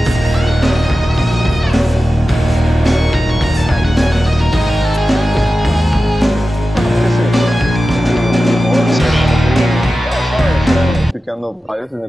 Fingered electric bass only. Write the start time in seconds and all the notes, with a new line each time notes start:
0.07 D#1
0.90 D#1
1.18 A#1
1.46 D#1
2.29 D#1
3.13 D#1
3.41 D#1
3.69 D#1
4.53 G#1
5.37 G#1
5.65 D#2
5.93 G#1
6.77 A#1
7.61 A#1
7.89 A#1
8.17 A#1
9.00 D#1
9.56 A#1
9.83 B1
10.39 D#1
10.66 F1
10.94 D#1